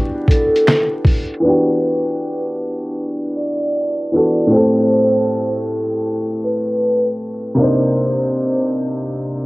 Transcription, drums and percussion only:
0.28 kick, closed hi-hat
0.56 closed hi-hat
0.67 finger snap, snare, closed hi-hat
1.05 kick, open hi-hat
1.34 closed hi-hat

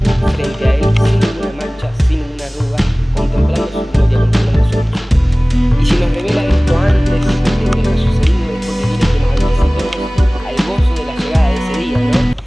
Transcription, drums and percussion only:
0.05 snare, ride, darbuka dum
0.27 snare, darbuka tek
0.43 ride, darbuka tek
0.65 kick, darbuka tek
0.83 ride
1.04 snare, darbuka tek
1.21 snare, ride, darbuka tek
1.43 ride, darbuka tek
1.61 ride
1.82 darbuka tek, darbuka dum
2.00 kick, ride, darbuka tek
2.21 darbuka tek
2.39 open hi-hat
2.60 darbuka tek, darbuka dum
2.77 snare, ride, darbuka tek
2.99 darbuka tek
3.17 ride
3.38 darbuka tek
3.55 ride, darbuka tek
3.77 darbuka tek
3.94 kick, ride
4.15 darbuka tek
4.33 snare, ride, darbuka tek
4.55 kick, darbuka tek
4.72 ride
4.93 snare, darbuka tek
5.11 kick, ride, darbuka tek
5.32 ride, darbuka tek
5.50 ride
5.71 darbuka tek, darbuka dum
5.89 snare, ride, darbuka tek
6.11 darbuka tek
6.28 snare, ride, darbuka dum
6.50 snare, darbuka tek
6.67 ride, darbuka tek
6.88 kick, darbuka tek
7.06 ride
7.27 snare, darbuka tek
7.45 snare, ride, darbuka tek
7.66 ride, darbuka tek
7.84 ride
8.06 darbuka tek, darbuka dum
8.23 kick, ride, darbuka tek
8.45 darbuka tek
8.62 open hi-hat
8.83 darbuka tek, darbuka dum
9.01 snare, ride, darbuka tek
9.23 darbuka tek
9.40 ride
9.62 darbuka tek
9.79 ride, darbuka tek
10.01 darbuka tek
10.18 kick, ride
10.40 darbuka tek
10.57 snare, ride, darbuka tek
10.78 kick, darbuka tek
10.96 ride
11.17 snare, darbuka tek
11.35 kick, ride, darbuka tek
11.56 ride, darbuka tek
11.74 ride
11.95 darbuka tek, darbuka dum
12.13 snare, ride, darbuka tek

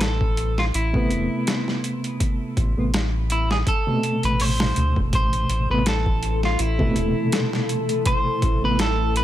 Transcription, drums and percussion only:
0.01 snare, closed hi-hat
0.21 kick
0.37 closed hi-hat
0.58 snare
0.74 closed hi-hat
0.94 kick
1.11 closed hi-hat
1.47 snare, closed hi-hat
1.68 snare
1.84 closed hi-hat
2.04 closed hi-hat
2.20 kick, closed hi-hat
2.57 kick, closed hi-hat
2.94 snare, closed hi-hat
3.30 closed hi-hat
3.51 snare
3.67 kick, closed hi-hat
4.03 closed hi-hat
4.23 closed hi-hat
4.40 open hi-hat
4.60 snare
4.76 closed hi-hat
4.96 kick
5.13 kick, closed hi-hat
5.33 closed hi-hat
5.50 closed hi-hat
5.86 snare, closed hi-hat
6.06 kick
6.23 closed hi-hat
6.43 snare
6.59 closed hi-hat
6.79 kick
6.96 closed hi-hat
7.32 snare, closed hi-hat
7.53 snare
7.69 closed hi-hat
7.89 closed hi-hat
8.06 kick, closed hi-hat
8.42 kick, closed hi-hat
8.79 snare, closed hi-hat
9.16 closed hi-hat

